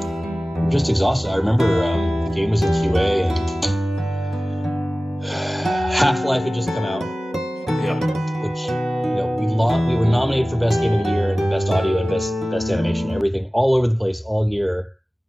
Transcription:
0, 0, Header, 1, 2, 480
1, 0, Start_track
1, 0, Key_signature, 1, "minor"
1, 0, Tempo, 681044
1, 1121, Time_signature, 6, 3, 24, 8
1, 3042, Tempo, 672646
1, 9389, End_track
2, 0, Start_track
2, 0, Title_t, "Steel-string acoustic guitar"
2, 0, Program_c, 0, 25
2, 0, Note_on_c, 0, 40, 67
2, 0, Note_on_c, 0, 55, 64
2, 0, Note_on_c, 0, 64, 92
2, 155, Note_off_c, 0, 55, 0
2, 164, Note_on_c, 0, 55, 44
2, 381, Note_off_c, 0, 40, 0
2, 390, Note_on_c, 0, 40, 59
2, 633, Note_off_c, 0, 64, 0
2, 636, Note_on_c, 0, 71, 39
2, 871, Note_off_c, 0, 71, 0
2, 880, Note_on_c, 0, 71, 39
2, 1092, Note_off_c, 0, 71, 0
2, 1093, Note_off_c, 0, 55, 0
2, 1109, Note_off_c, 0, 40, 0
2, 1118, Note_on_c, 0, 40, 72
2, 1126, Note_on_c, 0, 64, 113
2, 1366, Note_on_c, 0, 55, 62
2, 1605, Note_off_c, 0, 64, 0
2, 1620, Note_on_c, 0, 64, 48
2, 1842, Note_off_c, 0, 40, 0
2, 1845, Note_on_c, 0, 67, 109
2, 1859, Note_on_c, 0, 40, 64
2, 2076, Note_off_c, 0, 67, 0
2, 2078, Note_on_c, 0, 66, 97
2, 2317, Note_off_c, 0, 64, 0
2, 2325, Note_on_c, 0, 64, 93
2, 2538, Note_off_c, 0, 55, 0
2, 2553, Note_off_c, 0, 66, 0
2, 2556, Note_on_c, 0, 62, 93
2, 2563, Note_off_c, 0, 40, 0
2, 2565, Note_off_c, 0, 64, 0
2, 2566, Note_on_c, 0, 43, 75
2, 2803, Note_on_c, 0, 50, 65
2, 3049, Note_on_c, 0, 59, 49
2, 3265, Note_off_c, 0, 50, 0
2, 3274, Note_on_c, 0, 50, 63
2, 3763, Note_on_c, 0, 67, 47
2, 3968, Note_off_c, 0, 50, 0
2, 3973, Note_off_c, 0, 43, 0
2, 3973, Note_off_c, 0, 67, 0
2, 3976, Note_off_c, 0, 59, 0
2, 3990, Note_on_c, 0, 54, 74
2, 3994, Note_off_c, 0, 62, 0
2, 3997, Note_on_c, 0, 66, 113
2, 4236, Note_on_c, 0, 60, 66
2, 4486, Note_on_c, 0, 69, 50
2, 4715, Note_off_c, 0, 54, 0
2, 4718, Note_off_c, 0, 69, 0
2, 4718, Note_on_c, 0, 54, 67
2, 4727, Note_on_c, 0, 69, 98
2, 4956, Note_off_c, 0, 66, 0
2, 4959, Note_off_c, 0, 69, 0
2, 4961, Note_on_c, 0, 71, 100
2, 5198, Note_off_c, 0, 71, 0
2, 5201, Note_on_c, 0, 72, 99
2, 5404, Note_off_c, 0, 60, 0
2, 5406, Note_off_c, 0, 54, 0
2, 5432, Note_on_c, 0, 47, 68
2, 5435, Note_on_c, 0, 51, 49
2, 5438, Note_off_c, 0, 72, 0
2, 5442, Note_on_c, 0, 63, 50
2, 5443, Note_on_c, 0, 69, 106
2, 5446, Note_on_c, 0, 66, 48
2, 5670, Note_off_c, 0, 51, 0
2, 5673, Note_off_c, 0, 47, 0
2, 5678, Note_off_c, 0, 69, 0
2, 5678, Note_on_c, 0, 51, 64
2, 5681, Note_on_c, 0, 71, 103
2, 5726, Note_off_c, 0, 71, 0
2, 5729, Note_on_c, 0, 72, 87
2, 5774, Note_off_c, 0, 72, 0
2, 5777, Note_on_c, 0, 71, 106
2, 5908, Note_off_c, 0, 66, 0
2, 5917, Note_on_c, 0, 66, 48
2, 6148, Note_off_c, 0, 66, 0
2, 6155, Note_on_c, 0, 47, 62
2, 6158, Note_on_c, 0, 66, 91
2, 6400, Note_off_c, 0, 63, 0
2, 6410, Note_on_c, 0, 63, 43
2, 6640, Note_off_c, 0, 71, 0
2, 6645, Note_off_c, 0, 63, 0
2, 6654, Note_on_c, 0, 63, 42
2, 6851, Note_off_c, 0, 47, 0
2, 6853, Note_off_c, 0, 51, 0
2, 6858, Note_off_c, 0, 63, 0
2, 6880, Note_off_c, 0, 66, 0
2, 6880, Note_on_c, 0, 64, 86
2, 6887, Note_on_c, 0, 40, 71
2, 7121, Note_on_c, 0, 55, 63
2, 7600, Note_on_c, 0, 67, 93
2, 7608, Note_off_c, 0, 40, 0
2, 7620, Note_on_c, 0, 40, 59
2, 7842, Note_off_c, 0, 67, 0
2, 7845, Note_on_c, 0, 66, 86
2, 7846, Note_off_c, 0, 64, 0
2, 7854, Note_off_c, 0, 40, 0
2, 7857, Note_on_c, 0, 42, 57
2, 8079, Note_off_c, 0, 66, 0
2, 8082, Note_on_c, 0, 67, 88
2, 8092, Note_off_c, 0, 42, 0
2, 8101, Note_on_c, 0, 43, 60
2, 8298, Note_off_c, 0, 55, 0
2, 8316, Note_off_c, 0, 67, 0
2, 8319, Note_on_c, 0, 69, 110
2, 8334, Note_off_c, 0, 43, 0
2, 8342, Note_on_c, 0, 45, 76
2, 8586, Note_on_c, 0, 57, 68
2, 8821, Note_on_c, 0, 64, 47
2, 9052, Note_off_c, 0, 45, 0
2, 9059, Note_on_c, 0, 40, 64
2, 9306, Note_on_c, 0, 72, 45
2, 9389, Note_off_c, 0, 40, 0
2, 9389, Note_off_c, 0, 57, 0
2, 9389, Note_off_c, 0, 64, 0
2, 9389, Note_off_c, 0, 69, 0
2, 9389, Note_off_c, 0, 72, 0
2, 9389, End_track
0, 0, End_of_file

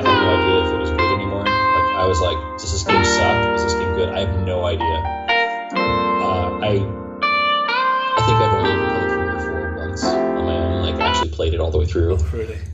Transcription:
0, 0, Header, 1, 3, 480
1, 0, Start_track
1, 0, Tempo, 952381
1, 20, Time_signature, 6, 3, 24, 8
1, 5660, End_track
2, 0, Start_track
2, 0, Title_t, "Clean electric guitar"
2, 0, Program_c, 0, 27
2, 29, Note_on_c, 0, 70, 101
2, 484, Note_off_c, 0, 70, 0
2, 498, Note_on_c, 0, 72, 89
2, 563, Note_off_c, 0, 72, 0
2, 738, Note_on_c, 0, 72, 98
2, 1457, Note_off_c, 0, 72, 0
2, 1459, Note_on_c, 0, 70, 83
2, 2200, Note_off_c, 0, 70, 0
2, 2200, Note_on_c, 0, 69, 83
2, 2639, Note_off_c, 0, 69, 0
2, 2667, Note_on_c, 0, 70, 79
2, 2731, Note_off_c, 0, 70, 0
2, 2905, Note_on_c, 0, 72, 99
2, 3363, Note_off_c, 0, 72, 0
2, 3642, Note_on_c, 0, 74, 92
2, 3872, Note_off_c, 0, 74, 0
2, 3874, Note_on_c, 0, 72, 81
2, 4114, Note_off_c, 0, 72, 0
2, 4117, Note_on_c, 0, 69, 78
2, 4355, Note_off_c, 0, 69, 0
2, 4359, Note_on_c, 0, 67, 71
2, 5049, Note_off_c, 0, 67, 0
2, 5547, Note_on_c, 0, 71, 69
2, 5660, Note_off_c, 0, 71, 0
2, 5660, End_track
3, 0, Start_track
3, 0, Title_t, "Grand piano"
3, 0, Program_c, 1, 0
3, 0, Control_c, 1, 64, 127
3, 0, Note_on_c, 1, 56, 62
3, 12, Note_on_c, 1, 60, 61
3, 25, Note_on_c, 1, 63, 60
3, 27, Control_c, 1, 64, 0
3, 33, Note_on_c, 1, 65, 56
3, 44, Note_on_c, 1, 67, 70
3, 127, Control_c, 1, 64, 127
3, 1430, Note_off_c, 1, 56, 0
3, 1436, Note_off_c, 1, 60, 0
3, 1441, Note_on_c, 1, 55, 60
3, 1442, Note_off_c, 1, 63, 0
3, 1446, Note_off_c, 1, 65, 0
3, 1451, Note_on_c, 1, 58, 59
3, 1452, Note_off_c, 1, 67, 0
3, 1461, Note_on_c, 1, 62, 61
3, 1466, Control_c, 1, 64, 0
3, 1475, Note_on_c, 1, 65, 56
3, 1485, Note_on_c, 1, 81, 71
3, 1545, Control_c, 1, 64, 127
3, 2421, Note_on_c, 1, 82, 66
3, 2532, Note_off_c, 1, 82, 0
3, 2544, Note_on_c, 1, 79, 70
3, 2654, Note_off_c, 1, 79, 0
3, 2662, Note_on_c, 1, 77, 70
3, 2871, Note_off_c, 1, 55, 0
3, 2875, Note_off_c, 1, 58, 0
3, 2881, Note_off_c, 1, 62, 0
3, 2881, Note_on_c, 1, 43, 54
3, 2884, Note_off_c, 1, 77, 0
3, 2887, Note_off_c, 1, 65, 0
3, 2888, Note_on_c, 1, 53, 52
3, 2892, Note_off_c, 1, 81, 0
3, 2897, Note_on_c, 1, 58, 49
3, 2904, Note_on_c, 1, 60, 49
3, 2907, Control_c, 1, 64, 0
3, 2912, Note_on_c, 1, 62, 51
3, 2922, Note_on_c, 1, 69, 60
3, 2991, Control_c, 1, 64, 127
3, 4310, Note_off_c, 1, 43, 0
3, 4314, Note_off_c, 1, 53, 0
3, 4318, Note_off_c, 1, 58, 0
3, 4322, Note_off_c, 1, 60, 0
3, 4326, Note_off_c, 1, 62, 0
3, 4330, Note_on_c, 1, 41, 55
3, 4331, Note_off_c, 1, 69, 0
3, 4333, Note_on_c, 1, 56, 53
3, 4338, Note_on_c, 1, 58, 50
3, 4343, Note_on_c, 1, 60, 52
3, 4346, Note_on_c, 1, 63, 51
3, 4347, Control_c, 1, 64, 0
3, 4351, Note_on_c, 1, 67, 65
3, 4421, Control_c, 1, 64, 127
3, 5051, Note_on_c, 1, 38, 74
3, 5053, Note_on_c, 1, 53, 70
3, 5055, Note_off_c, 1, 41, 0
3, 5056, Note_off_c, 1, 60, 0
3, 5057, Note_off_c, 1, 56, 0
3, 5059, Note_off_c, 1, 58, 0
3, 5059, Note_on_c, 1, 57, 66
3, 5063, Note_off_c, 1, 63, 0
3, 5063, Note_on_c, 1, 60, 68
3, 5065, Note_off_c, 1, 67, 0
3, 5066, Control_c, 1, 64, 0
3, 5066, Note_on_c, 1, 64, 68
3, 5071, Note_on_c, 1, 66, 61
3, 5098, Note_off_c, 1, 66, 0
3, 5104, Note_on_c, 1, 67, 79
3, 5147, Control_c, 1, 64, 127
3, 5660, Note_off_c, 1, 38, 0
3, 5660, Note_off_c, 1, 53, 0
3, 5660, Note_off_c, 1, 57, 0
3, 5660, Note_off_c, 1, 60, 0
3, 5660, Note_off_c, 1, 64, 0
3, 5660, Note_off_c, 1, 67, 0
3, 5660, End_track
0, 0, End_of_file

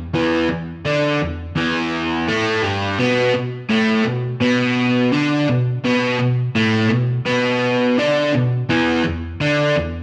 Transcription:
0, 0, Header, 1, 2, 480
1, 0, Start_track
1, 0, Tempo, 713436
1, 90, Time_signature, 4, 2, 24, 8
1, 6743, End_track
2, 0, Start_track
2, 0, Title_t, "Overdriven electric guitar"
2, 0, Program_c, 0, 29
2, 93, Note_on_c, 0, 40, 89
2, 99, Note_on_c, 0, 52, 102
2, 325, Note_off_c, 0, 40, 0
2, 327, Note_off_c, 0, 52, 0
2, 332, Note_on_c, 0, 40, 71
2, 523, Note_off_c, 0, 40, 0
2, 572, Note_on_c, 0, 50, 84
2, 578, Note_on_c, 0, 62, 92
2, 804, Note_off_c, 0, 50, 0
2, 807, Note_off_c, 0, 62, 0
2, 815, Note_on_c, 0, 40, 65
2, 1005, Note_off_c, 0, 40, 0
2, 1047, Note_on_c, 0, 40, 84
2, 1056, Note_on_c, 0, 52, 96
2, 1522, Note_off_c, 0, 40, 0
2, 1526, Note_off_c, 0, 52, 0
2, 1534, Note_on_c, 0, 45, 81
2, 1538, Note_on_c, 0, 57, 102
2, 1765, Note_off_c, 0, 45, 0
2, 1767, Note_off_c, 0, 57, 0
2, 1767, Note_on_c, 0, 43, 85
2, 1773, Note_on_c, 0, 55, 98
2, 2002, Note_off_c, 0, 43, 0
2, 2004, Note_off_c, 0, 55, 0
2, 2010, Note_on_c, 0, 47, 81
2, 2017, Note_on_c, 0, 59, 106
2, 2243, Note_off_c, 0, 47, 0
2, 2247, Note_off_c, 0, 59, 0
2, 2251, Note_on_c, 0, 47, 68
2, 2443, Note_off_c, 0, 47, 0
2, 2487, Note_on_c, 0, 45, 93
2, 2493, Note_on_c, 0, 57, 94
2, 2721, Note_off_c, 0, 45, 0
2, 2725, Note_off_c, 0, 57, 0
2, 2725, Note_on_c, 0, 47, 70
2, 2920, Note_off_c, 0, 47, 0
2, 2965, Note_on_c, 0, 47, 80
2, 2973, Note_on_c, 0, 59, 90
2, 3440, Note_off_c, 0, 47, 0
2, 3445, Note_off_c, 0, 59, 0
2, 3446, Note_on_c, 0, 50, 83
2, 3453, Note_on_c, 0, 62, 97
2, 3681, Note_off_c, 0, 50, 0
2, 3685, Note_off_c, 0, 62, 0
2, 3694, Note_on_c, 0, 47, 75
2, 3884, Note_off_c, 0, 47, 0
2, 3930, Note_on_c, 0, 47, 88
2, 3935, Note_on_c, 0, 59, 103
2, 4161, Note_off_c, 0, 47, 0
2, 4166, Note_off_c, 0, 59, 0
2, 4169, Note_on_c, 0, 47, 69
2, 4362, Note_off_c, 0, 47, 0
2, 4409, Note_on_c, 0, 45, 100
2, 4414, Note_on_c, 0, 57, 101
2, 4643, Note_off_c, 0, 45, 0
2, 4645, Note_off_c, 0, 57, 0
2, 4645, Note_on_c, 0, 47, 68
2, 4840, Note_off_c, 0, 47, 0
2, 4885, Note_on_c, 0, 47, 81
2, 4888, Note_on_c, 0, 59, 95
2, 5361, Note_off_c, 0, 47, 0
2, 5362, Note_off_c, 0, 59, 0
2, 5367, Note_on_c, 0, 50, 96
2, 5375, Note_on_c, 0, 62, 102
2, 5602, Note_off_c, 0, 50, 0
2, 5606, Note_off_c, 0, 62, 0
2, 5610, Note_on_c, 0, 47, 74
2, 5802, Note_off_c, 0, 47, 0
2, 5848, Note_on_c, 0, 40, 92
2, 5854, Note_on_c, 0, 52, 103
2, 6078, Note_off_c, 0, 40, 0
2, 6085, Note_off_c, 0, 52, 0
2, 6087, Note_on_c, 0, 40, 69
2, 6281, Note_off_c, 0, 40, 0
2, 6328, Note_on_c, 0, 50, 89
2, 6335, Note_on_c, 0, 62, 106
2, 6562, Note_off_c, 0, 50, 0
2, 6566, Note_off_c, 0, 62, 0
2, 6568, Note_on_c, 0, 40, 70
2, 6743, Note_off_c, 0, 40, 0
2, 6743, End_track
0, 0, End_of_file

